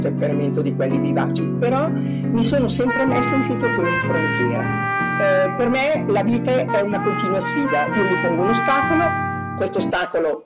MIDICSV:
0, 0, Header, 1, 3, 480
1, 0, Start_track
1, 0, Tempo, 479233
1, 921, Time_signature, 4, 2, 24, 8
1, 9931, End_track
2, 0, Start_track
2, 0, Title_t, "Muted trumpet"
2, 0, Program_c, 0, 59
2, 2867, Note_on_c, 0, 70, 85
2, 3081, Note_off_c, 0, 70, 0
2, 3105, Note_on_c, 0, 68, 77
2, 3544, Note_off_c, 0, 68, 0
2, 3600, Note_on_c, 0, 70, 81
2, 3818, Note_on_c, 0, 72, 91
2, 3833, Note_off_c, 0, 70, 0
2, 4068, Note_on_c, 0, 70, 91
2, 4083, Note_off_c, 0, 72, 0
2, 4530, Note_off_c, 0, 70, 0
2, 4536, Note_on_c, 0, 67, 81
2, 5935, Note_off_c, 0, 67, 0
2, 6695, Note_on_c, 0, 70, 84
2, 6802, Note_off_c, 0, 70, 0
2, 6936, Note_on_c, 0, 68, 78
2, 7412, Note_on_c, 0, 70, 83
2, 7427, Note_off_c, 0, 68, 0
2, 7658, Note_on_c, 0, 72, 88
2, 7673, Note_off_c, 0, 70, 0
2, 7900, Note_on_c, 0, 70, 94
2, 7915, Note_off_c, 0, 72, 0
2, 8369, Note_on_c, 0, 67, 86
2, 8384, Note_off_c, 0, 70, 0
2, 9804, Note_off_c, 0, 67, 0
2, 9931, End_track
3, 0, Start_track
3, 0, Title_t, "Tine electric piano"
3, 0, Program_c, 1, 4
3, 0, Note_on_c, 1, 49, 82
3, 0, Note_on_c, 1, 54, 70
3, 0, Note_on_c, 1, 59, 72
3, 0, Note_on_c, 1, 63, 88
3, 286, Note_off_c, 1, 49, 0
3, 287, Note_off_c, 1, 54, 0
3, 289, Note_off_c, 1, 59, 0
3, 292, Note_off_c, 1, 63, 0
3, 314, Note_on_c, 1, 49, 79
3, 318, Note_on_c, 1, 54, 67
3, 321, Note_on_c, 1, 59, 65
3, 323, Note_on_c, 1, 66, 85
3, 858, Note_off_c, 1, 49, 0
3, 860, Note_off_c, 1, 54, 0
3, 861, Note_off_c, 1, 59, 0
3, 862, Note_off_c, 1, 66, 0
3, 900, Note_on_c, 1, 49, 103
3, 904, Note_on_c, 1, 54, 92
3, 911, Note_on_c, 1, 59, 101
3, 913, Note_on_c, 1, 64, 111
3, 1346, Note_off_c, 1, 49, 0
3, 1348, Note_off_c, 1, 54, 0
3, 1352, Note_off_c, 1, 59, 0
3, 1353, Note_off_c, 1, 64, 0
3, 1378, Note_on_c, 1, 54, 71
3, 1381, Note_on_c, 1, 49, 78
3, 1384, Note_on_c, 1, 59, 73
3, 1392, Note_on_c, 1, 66, 90
3, 1826, Note_off_c, 1, 54, 0
3, 1827, Note_off_c, 1, 49, 0
3, 1829, Note_off_c, 1, 59, 0
3, 1833, Note_off_c, 1, 66, 0
3, 1859, Note_on_c, 1, 49, 79
3, 1866, Note_on_c, 1, 54, 69
3, 1872, Note_on_c, 1, 59, 70
3, 1874, Note_on_c, 1, 61, 84
3, 2201, Note_off_c, 1, 49, 0
3, 2204, Note_off_c, 1, 54, 0
3, 2208, Note_off_c, 1, 59, 0
3, 2209, Note_off_c, 1, 61, 0
3, 2237, Note_on_c, 1, 49, 78
3, 2239, Note_on_c, 1, 54, 67
3, 2244, Note_on_c, 1, 59, 69
3, 2245, Note_on_c, 1, 61, 76
3, 2782, Note_off_c, 1, 49, 0
3, 2783, Note_off_c, 1, 54, 0
3, 2785, Note_off_c, 1, 59, 0
3, 2786, Note_off_c, 1, 61, 0
3, 3075, Note_on_c, 1, 51, 76
3, 3076, Note_on_c, 1, 56, 75
3, 3078, Note_on_c, 1, 46, 82
3, 3081, Note_on_c, 1, 61, 73
3, 3083, Note_on_c, 1, 65, 89
3, 3952, Note_off_c, 1, 51, 0
3, 3952, Note_off_c, 1, 56, 0
3, 3953, Note_off_c, 1, 46, 0
3, 3955, Note_off_c, 1, 61, 0
3, 3956, Note_off_c, 1, 65, 0
3, 4032, Note_on_c, 1, 46, 83
3, 4036, Note_on_c, 1, 51, 79
3, 4041, Note_on_c, 1, 56, 73
3, 4042, Note_on_c, 1, 68, 93
3, 4043, Note_on_c, 1, 61, 73
3, 4370, Note_off_c, 1, 46, 0
3, 4372, Note_off_c, 1, 51, 0
3, 4374, Note_off_c, 1, 56, 0
3, 4375, Note_off_c, 1, 68, 0
3, 4376, Note_off_c, 1, 61, 0
3, 4404, Note_on_c, 1, 46, 65
3, 4408, Note_on_c, 1, 51, 59
3, 4409, Note_on_c, 1, 56, 58
3, 4411, Note_on_c, 1, 61, 62
3, 4414, Note_on_c, 1, 63, 70
3, 4625, Note_off_c, 1, 46, 0
3, 4627, Note_off_c, 1, 51, 0
3, 4628, Note_off_c, 1, 56, 0
3, 4629, Note_off_c, 1, 61, 0
3, 4630, Note_off_c, 1, 63, 0
3, 4650, Note_on_c, 1, 46, 66
3, 4658, Note_on_c, 1, 51, 58
3, 4658, Note_on_c, 1, 61, 53
3, 4659, Note_on_c, 1, 68, 66
3, 4660, Note_on_c, 1, 56, 59
3, 4766, Note_off_c, 1, 46, 0
3, 4770, Note_off_c, 1, 51, 0
3, 4771, Note_off_c, 1, 61, 0
3, 4771, Note_off_c, 1, 68, 0
3, 4772, Note_off_c, 1, 56, 0
3, 5005, Note_on_c, 1, 53, 76
3, 5006, Note_on_c, 1, 48, 83
3, 5009, Note_on_c, 1, 58, 76
3, 5010, Note_on_c, 1, 63, 85
3, 5729, Note_off_c, 1, 48, 0
3, 5729, Note_off_c, 1, 53, 0
3, 5730, Note_off_c, 1, 58, 0
3, 5731, Note_off_c, 1, 63, 0
3, 5958, Note_on_c, 1, 48, 98
3, 5964, Note_on_c, 1, 53, 89
3, 5966, Note_on_c, 1, 58, 92
3, 5970, Note_on_c, 1, 62, 111
3, 6294, Note_off_c, 1, 48, 0
3, 6297, Note_off_c, 1, 53, 0
3, 6298, Note_off_c, 1, 58, 0
3, 6300, Note_off_c, 1, 62, 0
3, 6327, Note_on_c, 1, 48, 79
3, 6334, Note_on_c, 1, 53, 73
3, 6335, Note_on_c, 1, 58, 74
3, 6340, Note_on_c, 1, 62, 91
3, 6547, Note_off_c, 1, 48, 0
3, 6551, Note_off_c, 1, 53, 0
3, 6551, Note_off_c, 1, 58, 0
3, 6554, Note_off_c, 1, 62, 0
3, 6570, Note_on_c, 1, 53, 56
3, 6571, Note_on_c, 1, 48, 64
3, 6575, Note_on_c, 1, 58, 59
3, 6576, Note_on_c, 1, 62, 68
3, 6687, Note_off_c, 1, 48, 0
3, 6687, Note_off_c, 1, 53, 0
3, 6689, Note_off_c, 1, 58, 0
3, 6690, Note_off_c, 1, 62, 0
3, 6919, Note_on_c, 1, 53, 77
3, 6921, Note_on_c, 1, 48, 79
3, 6927, Note_on_c, 1, 63, 87
3, 6928, Note_on_c, 1, 58, 79
3, 7793, Note_off_c, 1, 53, 0
3, 7794, Note_off_c, 1, 48, 0
3, 7797, Note_off_c, 1, 58, 0
3, 7797, Note_off_c, 1, 63, 0
3, 7883, Note_on_c, 1, 53, 77
3, 7884, Note_on_c, 1, 48, 86
3, 7885, Note_on_c, 1, 58, 75
3, 7891, Note_on_c, 1, 63, 98
3, 8215, Note_off_c, 1, 48, 0
3, 8215, Note_off_c, 1, 53, 0
3, 8216, Note_off_c, 1, 58, 0
3, 8219, Note_off_c, 1, 63, 0
3, 8245, Note_on_c, 1, 48, 71
3, 8245, Note_on_c, 1, 53, 58
3, 8250, Note_on_c, 1, 58, 62
3, 8256, Note_on_c, 1, 60, 75
3, 8464, Note_off_c, 1, 48, 0
3, 8464, Note_off_c, 1, 53, 0
3, 8467, Note_off_c, 1, 58, 0
3, 8470, Note_off_c, 1, 60, 0
3, 8481, Note_on_c, 1, 48, 64
3, 8486, Note_on_c, 1, 53, 59
3, 8486, Note_on_c, 1, 58, 58
3, 8491, Note_on_c, 1, 63, 68
3, 8601, Note_off_c, 1, 48, 0
3, 8603, Note_off_c, 1, 53, 0
3, 8603, Note_off_c, 1, 58, 0
3, 8606, Note_off_c, 1, 63, 0
3, 8836, Note_on_c, 1, 43, 79
3, 8837, Note_on_c, 1, 48, 74
3, 8840, Note_on_c, 1, 53, 75
3, 8844, Note_on_c, 1, 63, 87
3, 8847, Note_on_c, 1, 58, 73
3, 9559, Note_off_c, 1, 43, 0
3, 9560, Note_off_c, 1, 48, 0
3, 9562, Note_off_c, 1, 53, 0
3, 9563, Note_off_c, 1, 63, 0
3, 9565, Note_off_c, 1, 58, 0
3, 9794, Note_on_c, 1, 48, 94
3, 9795, Note_on_c, 1, 55, 86
3, 9796, Note_on_c, 1, 58, 93
3, 9801, Note_on_c, 1, 61, 85
3, 9806, Note_on_c, 1, 64, 111
3, 9931, Note_off_c, 1, 48, 0
3, 9931, Note_off_c, 1, 55, 0
3, 9931, Note_off_c, 1, 58, 0
3, 9931, Note_off_c, 1, 61, 0
3, 9931, Note_off_c, 1, 64, 0
3, 9931, End_track
0, 0, End_of_file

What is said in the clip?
temperamento di quelli vivaci, però mi sono sempre messa in situazioni di frontiera. Eh, per me la vita è una continua sfida, io mi pongo un ostacolo, questo ostacolo